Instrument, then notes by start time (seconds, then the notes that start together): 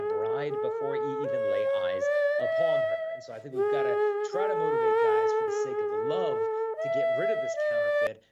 shakuhachi
Already playing: G#4
0.10 A4
0.48 A4
1.24 C#5
2.01 D5
2.40 E5
3.54 G#4
4.31 A4
5.48 G#4
5.90 A4
6.76 E5
7.56 D5